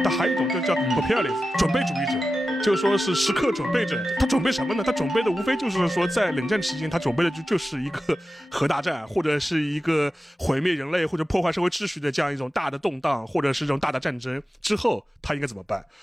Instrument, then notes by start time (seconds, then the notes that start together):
balafon
Already playing: C4 A#4 C5
0.10 F4
0.22 C5
0.37 C4
0.50 E5
0.63 D5
0.76 C4
0.90 A5
1.02 G5
1.16 G4
1.29 A5
1.42 G5
1.54 F3
1.69 F5
1.81 G5
1.96 F5
2.07 C4 E5
2.22 D5
2.34 C5
2.48 C4 A#4
2.60 A4
2.74 G4
2.85 C4 A#4
3.00 A4
3.13 G4
3.27 F4 G4
3.39 E4
3.52 D4
3.65 F3
3.79 C5
3.91 A#4
4.05 C5
4.17 C4
4.32 F4
4.44 C5
4.58 C4
4.71 E5
4.84 D5
4.96 C4
5.10 A5
5.22 G5
5.37 G4
5.49 A5
5.63 G5
5.75 F3
5.89 C5
6.02 A#4
6.16 C5
6.28 C4
6.42 F4
6.55 C5
6.69 C4
6.81 E5
6.95 D5
7.07 C4
7.22 A5
7.34 G5
7.48 G4
7.59 A5
7.75 G5
7.86 F3
8.00 C5
8.12 A#4
8.27 C5
8.39 C4
8.53 F4
8.66 C5
8.80 C4
8.92 E5
9.06 D5
9.19 C4
9.33 A5
9.45 G5
9.60 G4
9.72 A5
9.86 G5
9.98 F3
10.12 C5
10.39 C5
10.52 C4
10.66 F4
10.78 C5
10.93 C4
11.04 E5
11.19 D5
11.30 C4
11.44 A5
11.56 G5
11.70 G4
11.83 A5
11.98 G5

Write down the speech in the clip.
但还有一种。就叫 preparedness，准备主义者，就说是时刻准备着。他准备什么呢？他准备的无非就是说，在冷战期间，他准备的就就是一个核大战， 或者是一个毁灭人类或者破坏社会秩序的这样一种大的动荡，或者是这种大的战争之后，他应该怎么办？